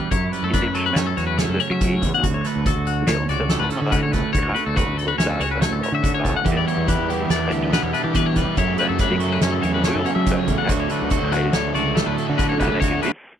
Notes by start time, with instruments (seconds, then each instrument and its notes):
Already playing: clean electric guitar G3 B4
0.11 clean electric guitar F#2 E4 C#5, fingered electric bass F#2, kick, closed hi-hat
0.32 clean electric guitar G3 B4, closed hi-hat
0.43 fingered electric bass F#2, clean electric guitar A3 A4
0.53 clean electric guitar D4 B4, kick, snare, closed hi-hat
0.64 fingered electric bass F#2, clean electric guitar E4
0.75 clean electric guitar F#3 A4, closed hi-hat
0.86 clean electric guitar B4
0.96 fingered electric bass F#2, clean electric guitar C#4 C#5, snare, closed hi-hat
1.07 clean electric guitar A4
1.17 fingered electric bass E2, clean electric guitar F#4 C#5, snare, closed hi-hat
1.27 clean electric guitar B4
1.38 clean electric guitar C#3 A3 C#5, snare, closed hi-hat
1.49 fingered electric bass F#2, clean electric guitar A4
1.59 clean electric guitar C#4 C#5, closed hi-hat
1.70 fingered electric bass F#3, clean electric guitar E5
1.81 clean electric guitar F#2, kick, snare, closed hi-hat
1.94 clean electric guitar C#5
2.01 clean electric guitar E2, fingered electric bass E2, kick, closed hi-hat
2.14 clean electric guitar F#5
2.23 clean electric guitar D2 F#4, fingered electric bass D2, kick, closed hi-hat
2.34 clean electric guitar C#5
2.44 clean electric guitar A3 B4, snare, closed hi-hat
2.56 fingered electric bass D2
2.66 clean electric guitar F#4 A4, kick, snare, closed hi-hat
2.76 fingered electric bass D2
2.87 clean electric guitar F#4, closed hi-hat
3.07 fingered electric bass D2, clean electric guitar C#4 C#5, snare, closed hi-hat
3.28 fingered electric bass C#2, clean electric guitar F#4 D5, snare, closed hi-hat
3.49 clean electric guitar A2 G3 A4, snare, closed hi-hat
3.59 fingered electric bass D2, clean electric guitar A3 B4
3.70 clean electric guitar C#4 A4, closed hi-hat
3.80 fingered electric bass D3, clean electric guitar F#4
3.91 clean electric guitar D2 F#4 B4, kick, closed hi-hat
4.03 clean electric guitar C#5
4.12 fingered electric bass C#2, clean electric guitar A3 B4, kick, snare, closed hi-hat
4.33 fingered electric bass D2, clean electric guitar F#4 C#5, kick, closed hi-hat
4.54 clean electric guitar A3 B4, closed hi-hat
4.66 fingered electric bass D2, clean electric guitar A4
4.76 clean electric guitar F#4 B4, kick, closed hi-hat
4.87 fingered electric bass D2
4.97 clean electric guitar A4, closed hi-hat
5.08 clean electric guitar B4
5.18 fingered electric bass D2, clean electric guitar C#4 C#5, snare, closed hi-hat
5.29 clean electric guitar A4
5.40 fingered electric bass C#2, clean electric guitar F#4 C#5, closed hi-hat
5.51 clean electric guitar B4
5.60 clean electric guitar A2 A3 C#5, snare, closed hi-hat
5.71 fingered electric bass D2, clean electric guitar A4
5.83 clean electric guitar C#4 C#5, closed hi-hat
5.92 fingered electric bass D3, clean electric guitar E5
6.02 clean electric guitar D2 F#4, kick, closed hi-hat
6.14 clean electric guitar C#5
6.24 fingered electric bass C#2, clean electric guitar A3, kick, closed hi-hat
6.36 clean electric guitar F#5
6.44 clean electric guitar E2 G4, fingered electric bass E2, overdriven electric guitar E3 G3 B3 E4, kick, closed hi-hat
6.57 clean electric guitar D5
6.66 clean electric guitar G3 C#5, overdriven electric guitar G3 B3 E4, closed hi-hat
6.77 fingered electric bass E2
6.88 overdriven electric guitar E3 G3 B3 E4, clean electric guitar G4 B4, kick, closed hi-hat
6.99 fingered electric bass E2
7.09 clean electric guitar E3 G4, overdriven electric guitar G3 B3 E4, closed hi-hat
7.30 fingered electric bass E2, overdriven electric guitar E3 G3 B3 E4, clean electric guitar D4 D5, snare, closed hi-hat
7.50 fingered electric bass D2, overdriven electric guitar E3 G3 B3 E4, clean electric guitar G4 E5, closed hi-hat
7.71 clean electric guitar B2 G3 B4, overdriven electric guitar E3 G3 B3 E4, snare, closed hi-hat
7.83 fingered electric bass E2, clean electric guitar C#5
7.93 overdriven electric guitar G3 B3 E4, clean electric guitar D4 B4, snare, closed hi-hat
8.04 fingered electric bass E3, clean electric guitar G4
8.13 clean electric guitar E2 G4 B4, overdriven electric guitar E3 G3 B3 E4, kick, closed hi-hat
8.26 clean electric guitar C#5
8.35 fingered electric bass C#2, clean electric guitar G3 B4, overdriven electric guitar G3 B3 E4, kick, snare, closed hi-hat
8.56 overdriven electric guitar F#2 C#3 F#3 A3 C#4, fingered electric bass F#2, clean electric guitar F#2 E4 C#5, kick, closed hi-hat
8.77 overdriven electric guitar F#3 A3 C#4, clean electric guitar A3 B4, closed hi-hat
8.89 fingered electric bass F#2, clean electric guitar A4
8.99 overdriven electric guitar F#2 C#3 F#3 A3 C#4, clean electric guitar D4 B4, kick, snare, closed hi-hat
9.10 fingered electric bass F#2, clean electric guitar E4
9.20 clean electric guitar F#3 A4, overdriven electric guitar F#3 A3 C#4, closed hi-hat
9.32 clean electric guitar B4
9.41 fingered electric bass F#2, overdriven electric guitar C#3 F#3 A3 C#4, clean electric guitar C#4 C#5, snare, closed hi-hat
9.52 clean electric guitar A4
9.62 fingered electric bass E2, overdriven electric guitar F#2 C#3 F#3 A3 C#4, clean electric guitar F#4 C#5, closed hi-hat
9.74 clean electric guitar B4
9.82 clean electric guitar C#3 A3 C#5, overdriven electric guitar C#3 F#3 A3 C#4, snare, closed hi-hat
9.95 fingered electric bass F#2, clean electric guitar A4
10.04 overdriven electric guitar F#3 A3 C#4, clean electric guitar C#4 C#5, closed hi-hat
10.15 fingered electric bass F#3, clean electric guitar E5
10.26 overdriven electric guitar F#2 C#3 F#3 A3 C#4, clean electric guitar F#2, kick, closed hi-hat
10.36 clean electric guitar C#5
10.46 fingered electric bass A1, clean electric guitar E2, overdriven electric guitar F#3 A3 C#4, kick, closed hi-hat
10.58 clean electric guitar F#5
10.68 clean electric guitar D2 F#4, fingered electric bass D2, overdriven electric guitar D3 F#3 A3 D4, kick, closed hi-hat
10.80 clean electric guitar C#5
10.89 overdriven electric guitar F#3 A3 D4, clean electric guitar A3 B4, closed hi-hat
11.02 fingered electric bass D2
11.10 overdriven electric guitar D3 F#3 A3 D4, clean electric guitar F#4 A4, kick, closed hi-hat
11.22 fingered electric bass D2
11.32 overdriven electric guitar F#3 A3 D4, clean electric guitar F#4, snare, closed hi-hat
11.52 fingered electric bass D2, overdriven electric guitar D3 F#3 A3 D4, clean electric guitar C#5, snare, closed hi-hat
11.74 fingered electric bass C#2, overdriven electric guitar D3 F#3 A3 D4, clean electric guitar F#4 D5, closed hi-hat
11.95 clean electric guitar A2 G3 A4, overdriven electric guitar D3 F#3 A3, snare, closed hi-hat
11.99 overdriven electric guitar D4
12.06 fingered electric bass D2, clean electric guitar A3 B4
12.16 overdriven electric guitar F#3 A3 D4, clean electric guitar A4, closed hi-hat
12.27 fingered electric bass D3, clean electric guitar F#4
12.37 clean electric guitar D2 F#4 B4, overdriven electric guitar D3 F#3 A3 D4, kick, snare, closed hi-hat
12.49 clean electric guitar C#5
12.59 fingered electric bass C#2, overdriven electric guitar F#3 A3 D4, clean electric guitar G3 B4, kick, closed hi-hat
12.72 clean electric guitar A3
12.80 fingered electric bass D2, overdriven electric guitar D3 F#3 A3 D4, clean electric guitar F#4 C#5, kick, closed hi-hat
13.02 overdriven electric guitar F#3 A3 D4, clean electric guitar A3 B4, closed hi-hat